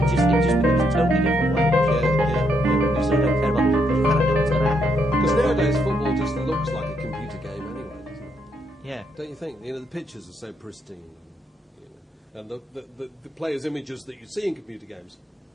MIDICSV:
0, 0, Header, 1, 6, 480
1, 0, Start_track
1, 0, Tempo, 618557
1, 1338, Time_signature, 4, 2, 24, 8
1, 10872, End_track
2, 0, Start_track
2, 0, Title_t, "Grand piano"
2, 0, Program_c, 0, 0
2, 18, Note_on_c, 0, 70, 66
2, 141, Note_on_c, 0, 77, 91
2, 174, Note_off_c, 0, 70, 0
2, 255, Note_on_c, 0, 70, 79
2, 295, Note_off_c, 0, 77, 0
2, 374, Note_on_c, 0, 74, 65
2, 413, Note_off_c, 0, 70, 0
2, 493, Note_on_c, 0, 72, 90
2, 532, Note_off_c, 0, 74, 0
2, 612, Note_on_c, 0, 74, 69
2, 652, Note_off_c, 0, 72, 0
2, 732, Note_on_c, 0, 77, 70
2, 772, Note_off_c, 0, 74, 0
2, 846, Note_on_c, 0, 75, 76
2, 892, Note_off_c, 0, 77, 0
2, 975, Note_on_c, 0, 77, 60
2, 1009, Note_off_c, 0, 75, 0
2, 1093, Note_on_c, 0, 70, 67
2, 1133, Note_off_c, 0, 77, 0
2, 1216, Note_on_c, 0, 77, 103
2, 1252, Note_off_c, 0, 70, 0
2, 1343, Note_on_c, 0, 72, 104
2, 1373, Note_off_c, 0, 77, 0
2, 1471, Note_on_c, 0, 74, 69
2, 1496, Note_off_c, 0, 72, 0
2, 1585, Note_on_c, 0, 72, 78
2, 1618, Note_off_c, 0, 74, 0
2, 1709, Note_on_c, 0, 80, 80
2, 1736, Note_off_c, 0, 72, 0
2, 1828, Note_on_c, 0, 75, 69
2, 1858, Note_off_c, 0, 80, 0
2, 1954, Note_on_c, 0, 72, 63
2, 1977, Note_off_c, 0, 75, 0
2, 2076, Note_on_c, 0, 84, 88
2, 2099, Note_off_c, 0, 72, 0
2, 2191, Note_on_c, 0, 72, 80
2, 2220, Note_off_c, 0, 84, 0
2, 2302, Note_on_c, 0, 75, 72
2, 2338, Note_off_c, 0, 72, 0
2, 2421, Note_on_c, 0, 74, 93
2, 2455, Note_off_c, 0, 75, 0
2, 2540, Note_on_c, 0, 75, 75
2, 2575, Note_off_c, 0, 74, 0
2, 2664, Note_on_c, 0, 84, 81
2, 2694, Note_off_c, 0, 75, 0
2, 2785, Note_on_c, 0, 80, 83
2, 2816, Note_off_c, 0, 84, 0
2, 2902, Note_on_c, 0, 84, 73
2, 2936, Note_off_c, 0, 80, 0
2, 3025, Note_on_c, 0, 72, 77
2, 3055, Note_off_c, 0, 84, 0
2, 3139, Note_on_c, 0, 84, 105
2, 3176, Note_off_c, 0, 72, 0
2, 3260, Note_on_c, 0, 72, 118
2, 3294, Note_off_c, 0, 84, 0
2, 3381, Note_on_c, 0, 74, 79
2, 3414, Note_off_c, 0, 72, 0
2, 3496, Note_on_c, 0, 72, 86
2, 3535, Note_off_c, 0, 74, 0
2, 3614, Note_on_c, 0, 80, 100
2, 3653, Note_off_c, 0, 72, 0
2, 3735, Note_on_c, 0, 75, 84
2, 3772, Note_off_c, 0, 80, 0
2, 3857, Note_on_c, 0, 72, 73
2, 3893, Note_off_c, 0, 75, 0
2, 3972, Note_on_c, 0, 84, 113
2, 4013, Note_off_c, 0, 72, 0
2, 4090, Note_on_c, 0, 72, 94
2, 4132, Note_off_c, 0, 84, 0
2, 4218, Note_on_c, 0, 75, 80
2, 4251, Note_off_c, 0, 72, 0
2, 4333, Note_on_c, 0, 74, 99
2, 4374, Note_off_c, 0, 75, 0
2, 4455, Note_on_c, 0, 75, 87
2, 4492, Note_off_c, 0, 74, 0
2, 4574, Note_on_c, 0, 84, 88
2, 4613, Note_off_c, 0, 75, 0
2, 4697, Note_on_c, 0, 80, 101
2, 4733, Note_off_c, 0, 84, 0
2, 4819, Note_on_c, 0, 84, 90
2, 4853, Note_off_c, 0, 80, 0
2, 4937, Note_on_c, 0, 72, 85
2, 4974, Note_off_c, 0, 84, 0
2, 5058, Note_on_c, 0, 84, 122
2, 5093, Note_off_c, 0, 72, 0
2, 5177, Note_on_c, 0, 72, 127
2, 5214, Note_off_c, 0, 84, 0
2, 5292, Note_on_c, 0, 74, 90
2, 5334, Note_off_c, 0, 72, 0
2, 5415, Note_on_c, 0, 72, 92
2, 5452, Note_off_c, 0, 74, 0
2, 5534, Note_on_c, 0, 80, 118
2, 5573, Note_off_c, 0, 72, 0
2, 5651, Note_on_c, 0, 75, 83
2, 5692, Note_off_c, 0, 80, 0
2, 5773, Note_on_c, 0, 72, 81
2, 5811, Note_off_c, 0, 75, 0
2, 5891, Note_on_c, 0, 84, 112
2, 5932, Note_off_c, 0, 72, 0
2, 6013, Note_on_c, 0, 72, 93
2, 6051, Note_off_c, 0, 84, 0
2, 6135, Note_on_c, 0, 75, 82
2, 6172, Note_off_c, 0, 72, 0
2, 6256, Note_on_c, 0, 74, 114
2, 6293, Note_off_c, 0, 75, 0
2, 6371, Note_on_c, 0, 75, 83
2, 6413, Note_off_c, 0, 74, 0
2, 6499, Note_on_c, 0, 84, 88
2, 6531, Note_off_c, 0, 75, 0
2, 6614, Note_on_c, 0, 80, 101
2, 6654, Note_off_c, 0, 84, 0
2, 6738, Note_on_c, 0, 84, 72
2, 6772, Note_off_c, 0, 80, 0
2, 6859, Note_on_c, 0, 72, 75
2, 6894, Note_off_c, 0, 84, 0
2, 6976, Note_on_c, 0, 84, 98
2, 7014, Note_off_c, 0, 72, 0
2, 7099, Note_on_c, 0, 72, 99
2, 7133, Note_off_c, 0, 84, 0
2, 7217, Note_on_c, 0, 74, 67
2, 7254, Note_off_c, 0, 72, 0
2, 7343, Note_on_c, 0, 72, 74
2, 7373, Note_off_c, 0, 74, 0
2, 7457, Note_on_c, 0, 80, 89
2, 7496, Note_off_c, 0, 72, 0
2, 7583, Note_on_c, 0, 75, 69
2, 7613, Note_off_c, 0, 80, 0
2, 7700, Note_on_c, 0, 72, 56
2, 7736, Note_off_c, 0, 75, 0
2, 7821, Note_on_c, 0, 84, 89
2, 7855, Note_off_c, 0, 72, 0
2, 7939, Note_on_c, 0, 72, 66
2, 7975, Note_off_c, 0, 84, 0
2, 8054, Note_on_c, 0, 75, 62
2, 8094, Note_off_c, 0, 72, 0
2, 8176, Note_on_c, 0, 74, 77
2, 8212, Note_off_c, 0, 75, 0
2, 8300, Note_on_c, 0, 75, 67
2, 8333, Note_off_c, 0, 74, 0
2, 8420, Note_on_c, 0, 84, 64
2, 8454, Note_off_c, 0, 75, 0
2, 8552, Note_on_c, 0, 80, 79
2, 8575, Note_off_c, 0, 84, 0
2, 8661, Note_on_c, 0, 84, 68
2, 8698, Note_off_c, 0, 80, 0
2, 8783, Note_on_c, 0, 72, 70
2, 8815, Note_off_c, 0, 84, 0
2, 8899, Note_on_c, 0, 84, 92
2, 8936, Note_off_c, 0, 72, 0
2, 9054, Note_off_c, 0, 84, 0
2, 10872, End_track
3, 0, Start_track
3, 0, Title_t, "Clean electric guitar"
3, 0, Program_c, 1, 27
3, 18, Note_on_c, 1, 70, 67
3, 134, Note_on_c, 1, 62, 90
3, 174, Note_off_c, 1, 70, 0
3, 257, Note_on_c, 1, 70, 75
3, 292, Note_off_c, 1, 62, 0
3, 376, Note_on_c, 1, 65, 72
3, 413, Note_off_c, 1, 70, 0
3, 494, Note_off_c, 1, 65, 0
3, 497, Note_on_c, 1, 63, 85
3, 618, Note_on_c, 1, 67, 68
3, 653, Note_off_c, 1, 63, 0
3, 737, Note_on_c, 1, 65, 65
3, 774, Note_off_c, 1, 67, 0
3, 856, Note_off_c, 1, 65, 0
3, 859, Note_on_c, 1, 63, 89
3, 978, Note_on_c, 1, 70, 71
3, 1014, Note_off_c, 1, 63, 0
3, 1098, Note_on_c, 1, 60, 67
3, 1134, Note_off_c, 1, 70, 0
3, 1218, Note_on_c, 1, 70, 84
3, 1254, Note_off_c, 1, 60, 0
3, 1333, Note_off_c, 1, 70, 0
3, 1337, Note_on_c, 1, 72, 69
3, 1454, Note_off_c, 1, 72, 0
3, 1458, Note_on_c, 1, 74, 71
3, 1573, Note_off_c, 1, 74, 0
3, 1576, Note_on_c, 1, 72, 86
3, 1698, Note_on_c, 1, 68, 92
3, 1733, Note_off_c, 1, 72, 0
3, 1816, Note_on_c, 1, 72, 76
3, 1854, Note_off_c, 1, 68, 0
3, 1934, Note_off_c, 1, 72, 0
3, 1938, Note_on_c, 1, 74, 71
3, 2056, Note_on_c, 1, 62, 96
3, 2094, Note_off_c, 1, 74, 0
3, 2178, Note_on_c, 1, 74, 72
3, 2213, Note_off_c, 1, 62, 0
3, 2296, Note_on_c, 1, 68, 73
3, 2334, Note_off_c, 1, 74, 0
3, 2418, Note_on_c, 1, 63, 87
3, 2453, Note_off_c, 1, 68, 0
3, 2537, Note_on_c, 1, 72, 73
3, 2574, Note_off_c, 1, 63, 0
3, 2656, Note_on_c, 1, 68, 67
3, 2694, Note_off_c, 1, 72, 0
3, 2777, Note_on_c, 1, 63, 102
3, 2813, Note_off_c, 1, 68, 0
3, 2899, Note_on_c, 1, 74, 74
3, 2933, Note_off_c, 1, 63, 0
3, 3020, Note_on_c, 1, 60, 77
3, 3054, Note_off_c, 1, 74, 0
3, 3141, Note_on_c, 1, 74, 100
3, 3174, Note_off_c, 1, 60, 0
3, 3258, Note_off_c, 1, 74, 0
3, 3262, Note_on_c, 1, 72, 74
3, 3379, Note_off_c, 1, 72, 0
3, 3382, Note_on_c, 1, 74, 91
3, 3501, Note_off_c, 1, 74, 0
3, 3504, Note_on_c, 1, 72, 95
3, 3626, Note_on_c, 1, 68, 100
3, 3656, Note_off_c, 1, 72, 0
3, 3747, Note_on_c, 1, 72, 83
3, 3777, Note_off_c, 1, 68, 0
3, 3863, Note_off_c, 1, 72, 0
3, 3866, Note_on_c, 1, 74, 74
3, 3983, Note_on_c, 1, 62, 101
3, 4016, Note_off_c, 1, 74, 0
3, 4103, Note_on_c, 1, 74, 92
3, 4136, Note_off_c, 1, 62, 0
3, 4221, Note_on_c, 1, 68, 77
3, 4256, Note_off_c, 1, 74, 0
3, 4341, Note_on_c, 1, 63, 111
3, 4375, Note_off_c, 1, 68, 0
3, 4460, Note_on_c, 1, 72, 85
3, 4495, Note_off_c, 1, 63, 0
3, 4578, Note_on_c, 1, 68, 88
3, 4614, Note_off_c, 1, 72, 0
3, 4699, Note_on_c, 1, 63, 127
3, 4734, Note_off_c, 1, 68, 0
3, 4820, Note_on_c, 1, 74, 94
3, 4854, Note_off_c, 1, 63, 0
3, 4939, Note_on_c, 1, 60, 83
3, 4974, Note_off_c, 1, 74, 0
3, 5059, Note_on_c, 1, 74, 104
3, 5094, Note_off_c, 1, 60, 0
3, 5175, Note_off_c, 1, 74, 0
3, 5178, Note_on_c, 1, 72, 82
3, 5294, Note_off_c, 1, 72, 0
3, 5297, Note_on_c, 1, 74, 97
3, 5415, Note_off_c, 1, 74, 0
3, 5418, Note_on_c, 1, 72, 99
3, 5537, Note_on_c, 1, 68, 116
3, 5574, Note_off_c, 1, 72, 0
3, 5662, Note_on_c, 1, 72, 95
3, 5693, Note_off_c, 1, 68, 0
3, 5777, Note_off_c, 1, 72, 0
3, 5780, Note_on_c, 1, 74, 86
3, 5902, Note_on_c, 1, 62, 114
3, 5934, Note_off_c, 1, 74, 0
3, 6019, Note_on_c, 1, 74, 89
3, 6055, Note_off_c, 1, 62, 0
3, 6138, Note_on_c, 1, 68, 70
3, 6174, Note_off_c, 1, 74, 0
3, 6258, Note_on_c, 1, 63, 100
3, 6294, Note_off_c, 1, 68, 0
3, 6379, Note_on_c, 1, 72, 78
3, 6414, Note_off_c, 1, 63, 0
3, 6499, Note_on_c, 1, 68, 65
3, 6534, Note_off_c, 1, 72, 0
3, 6618, Note_on_c, 1, 63, 108
3, 6654, Note_off_c, 1, 68, 0
3, 6738, Note_on_c, 1, 74, 75
3, 6774, Note_off_c, 1, 63, 0
3, 6862, Note_on_c, 1, 60, 66
3, 6894, Note_off_c, 1, 74, 0
3, 6981, Note_on_c, 1, 74, 88
3, 7015, Note_off_c, 1, 60, 0
3, 7095, Note_off_c, 1, 74, 0
3, 7098, Note_on_c, 1, 72, 64
3, 7215, Note_off_c, 1, 72, 0
3, 7218, Note_on_c, 1, 74, 77
3, 7336, Note_off_c, 1, 74, 0
3, 7339, Note_on_c, 1, 72, 85
3, 7462, Note_on_c, 1, 68, 85
3, 7494, Note_off_c, 1, 72, 0
3, 7580, Note_on_c, 1, 72, 80
3, 7615, Note_off_c, 1, 68, 0
3, 7697, Note_off_c, 1, 72, 0
3, 7700, Note_on_c, 1, 74, 58
3, 7818, Note_on_c, 1, 62, 88
3, 7854, Note_off_c, 1, 74, 0
3, 7938, Note_on_c, 1, 74, 67
3, 7974, Note_off_c, 1, 62, 0
3, 8059, Note_on_c, 1, 68, 63
3, 8094, Note_off_c, 1, 74, 0
3, 8179, Note_on_c, 1, 63, 81
3, 8214, Note_off_c, 1, 68, 0
3, 8298, Note_on_c, 1, 72, 63
3, 8334, Note_off_c, 1, 63, 0
3, 8419, Note_on_c, 1, 68, 62
3, 8454, Note_off_c, 1, 72, 0
3, 8536, Note_on_c, 1, 63, 81
3, 8574, Note_off_c, 1, 68, 0
3, 8655, Note_on_c, 1, 74, 71
3, 8693, Note_off_c, 1, 63, 0
3, 8776, Note_on_c, 1, 60, 58
3, 8813, Note_off_c, 1, 74, 0
3, 8898, Note_on_c, 1, 74, 83
3, 8933, Note_off_c, 1, 60, 0
3, 9054, Note_off_c, 1, 74, 0
3, 10872, End_track
4, 0, Start_track
4, 0, Title_t, "Alto flute"
4, 0, Program_c, 2, 73
4, 1336, Note_on_c, 2, 68, 36
4, 1510, Note_off_c, 2, 68, 0
4, 1583, Note_on_c, 2, 68, 50
4, 1758, Note_off_c, 2, 68, 0
4, 1835, Note_on_c, 2, 68, 58
4, 2008, Note_off_c, 2, 68, 0
4, 2077, Note_on_c, 2, 68, 64
4, 2252, Note_off_c, 2, 68, 0
4, 2330, Note_on_c, 2, 68, 75
4, 2503, Note_off_c, 2, 68, 0
4, 2577, Note_on_c, 2, 68, 74
4, 2751, Note_off_c, 2, 68, 0
4, 2824, Note_on_c, 2, 68, 84
4, 2998, Note_off_c, 2, 68, 0
4, 3070, Note_on_c, 2, 68, 89
4, 3245, Note_off_c, 2, 68, 0
4, 3316, Note_on_c, 2, 68, 91
4, 3492, Note_off_c, 2, 68, 0
4, 3566, Note_on_c, 2, 68, 89
4, 3741, Note_off_c, 2, 68, 0
4, 3814, Note_on_c, 2, 68, 79
4, 3989, Note_off_c, 2, 68, 0
4, 4065, Note_on_c, 2, 68, 78
4, 4239, Note_off_c, 2, 68, 0
4, 4309, Note_on_c, 2, 68, 66
4, 4484, Note_off_c, 2, 68, 0
4, 4563, Note_on_c, 2, 68, 58
4, 4736, Note_off_c, 2, 68, 0
4, 4814, Note_on_c, 2, 68, 46
4, 4986, Note_off_c, 2, 68, 0
4, 10872, End_track
5, 0, Start_track
5, 0, Title_t, "Marimba"
5, 0, Program_c, 3, 12
5, 13, Note_on_c, 3, 50, 69
5, 136, Note_on_c, 3, 53, 90
5, 172, Note_off_c, 3, 50, 0
5, 293, Note_off_c, 3, 53, 0
5, 381, Note_on_c, 3, 58, 69
5, 501, Note_on_c, 3, 48, 78
5, 535, Note_off_c, 3, 58, 0
5, 655, Note_off_c, 3, 48, 0
5, 741, Note_on_c, 3, 53, 74
5, 856, Note_on_c, 3, 55, 84
5, 895, Note_off_c, 3, 53, 0
5, 1013, Note_off_c, 3, 55, 0
5, 1096, Note_on_c, 3, 48, 72
5, 1218, Note_on_c, 3, 51, 81
5, 1253, Note_off_c, 3, 48, 0
5, 1374, Note_off_c, 3, 51, 0
5, 1460, Note_on_c, 3, 50, 82
5, 1577, Note_on_c, 3, 51, 73
5, 1615, Note_off_c, 3, 50, 0
5, 1734, Note_off_c, 3, 51, 0
5, 1819, Note_on_c, 3, 48, 77
5, 1936, Note_on_c, 3, 50, 71
5, 1974, Note_off_c, 3, 48, 0
5, 2050, Note_on_c, 3, 56, 93
5, 2093, Note_off_c, 3, 50, 0
5, 2211, Note_off_c, 3, 56, 0
5, 2295, Note_on_c, 3, 62, 67
5, 2415, Note_on_c, 3, 48, 87
5, 2453, Note_off_c, 3, 62, 0
5, 2573, Note_off_c, 3, 48, 0
5, 2656, Note_on_c, 3, 56, 76
5, 2773, Note_on_c, 3, 60, 97
5, 2813, Note_off_c, 3, 56, 0
5, 2932, Note_off_c, 3, 60, 0
5, 3020, Note_on_c, 3, 48, 81
5, 3138, Note_on_c, 3, 51, 104
5, 3175, Note_off_c, 3, 48, 0
5, 3294, Note_off_c, 3, 51, 0
5, 3376, Note_on_c, 3, 50, 90
5, 3495, Note_on_c, 3, 51, 88
5, 3533, Note_off_c, 3, 50, 0
5, 3653, Note_off_c, 3, 51, 0
5, 3738, Note_on_c, 3, 48, 93
5, 3857, Note_on_c, 3, 50, 84
5, 3894, Note_off_c, 3, 48, 0
5, 3977, Note_on_c, 3, 56, 98
5, 4013, Note_off_c, 3, 50, 0
5, 4133, Note_off_c, 3, 56, 0
5, 4217, Note_on_c, 3, 62, 84
5, 4337, Note_on_c, 3, 48, 117
5, 4374, Note_off_c, 3, 62, 0
5, 4494, Note_off_c, 3, 48, 0
5, 4580, Note_on_c, 3, 56, 92
5, 4700, Note_on_c, 3, 60, 109
5, 4735, Note_off_c, 3, 56, 0
5, 4854, Note_off_c, 3, 60, 0
5, 4941, Note_on_c, 3, 48, 84
5, 5060, Note_on_c, 3, 51, 116
5, 5095, Note_off_c, 3, 48, 0
5, 5214, Note_off_c, 3, 51, 0
5, 5297, Note_on_c, 3, 50, 97
5, 5416, Note_on_c, 3, 51, 93
5, 5453, Note_off_c, 3, 50, 0
5, 5573, Note_off_c, 3, 51, 0
5, 5657, Note_on_c, 3, 48, 88
5, 5775, Note_on_c, 3, 50, 91
5, 5813, Note_off_c, 3, 48, 0
5, 5900, Note_on_c, 3, 56, 119
5, 5933, Note_off_c, 3, 50, 0
5, 6054, Note_off_c, 3, 56, 0
5, 6136, Note_on_c, 3, 62, 86
5, 6258, Note_on_c, 3, 48, 101
5, 6293, Note_off_c, 3, 62, 0
5, 6414, Note_off_c, 3, 48, 0
5, 6499, Note_on_c, 3, 56, 84
5, 6617, Note_on_c, 3, 60, 105
5, 6654, Note_off_c, 3, 56, 0
5, 6773, Note_off_c, 3, 60, 0
5, 6861, Note_on_c, 3, 48, 74
5, 6977, Note_on_c, 3, 51, 82
5, 7015, Note_off_c, 3, 48, 0
5, 7133, Note_off_c, 3, 51, 0
5, 7213, Note_on_c, 3, 50, 74
5, 7335, Note_on_c, 3, 51, 80
5, 7372, Note_off_c, 3, 50, 0
5, 7493, Note_off_c, 3, 51, 0
5, 7577, Note_on_c, 3, 48, 66
5, 7699, Note_on_c, 3, 50, 67
5, 7733, Note_off_c, 3, 48, 0
5, 7820, Note_on_c, 3, 56, 82
5, 7854, Note_off_c, 3, 50, 0
5, 7975, Note_off_c, 3, 56, 0
5, 8055, Note_on_c, 3, 62, 70
5, 8177, Note_on_c, 3, 48, 79
5, 8213, Note_off_c, 3, 62, 0
5, 8333, Note_off_c, 3, 48, 0
5, 8418, Note_on_c, 3, 56, 62
5, 8537, Note_on_c, 3, 60, 86
5, 8574, Note_off_c, 3, 56, 0
5, 8693, Note_off_c, 3, 60, 0
5, 8784, Note_on_c, 3, 48, 61
5, 8902, Note_on_c, 3, 51, 80
5, 8936, Note_off_c, 3, 48, 0
5, 9055, Note_off_c, 3, 51, 0
5, 10872, End_track
6, 0, Start_track
6, 0, Title_t, "Double bass"
6, 0, Program_c, 4, 43
6, 0, Note_on_c, 4, 36, 69
6, 1209, Note_off_c, 4, 36, 0
6, 1338, Note_on_c, 4, 36, 62
6, 8891, Note_off_c, 4, 36, 0
6, 10872, End_track
0, 0, End_of_file